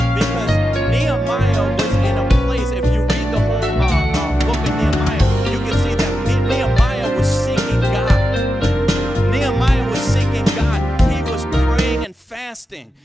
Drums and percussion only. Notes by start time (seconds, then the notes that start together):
0.21 snare, closed hi-hat
0.47 closed hi-hat
0.73 closed hi-hat
1.00 closed hi-hat
1.26 closed hi-hat
1.53 closed hi-hat
1.79 snare, closed hi-hat
2.05 closed hi-hat
2.30 kick, closed hi-hat
2.57 closed hi-hat
2.84 closed hi-hat
3.10 snare, closed hi-hat
3.36 closed hi-hat
3.61 closed hi-hat
3.88 closed hi-hat
4.14 snare
4.40 high tom
4.53 high tom
4.66 mid tom
4.93 floor tom
5.06 floor tom
5.19 kick, crash
5.46 closed hi-hat
5.73 closed hi-hat
5.99 snare, closed hi-hat
6.25 closed hi-hat
6.52 closed hi-hat
6.78 kick, closed hi-hat
7.05 closed hi-hat
7.31 closed hi-hat
7.57 snare, closed hi-hat
7.84 closed hi-hat
8.10 kick, closed hi-hat
8.36 closed hi-hat
8.63 snare, closed hi-hat
8.88 snare, closed hi-hat
9.15 closed hi-hat
9.41 closed hi-hat
9.67 kick, closed hi-hat
9.94 snare, closed hi-hat
10.20 closed hi-hat
10.46 snare, closed hi-hat
10.73 closed hi-hat
10.99 kick, closed hi-hat
11.26 closed hi-hat
11.52 closed hi-hat
11.78 snare, closed hi-hat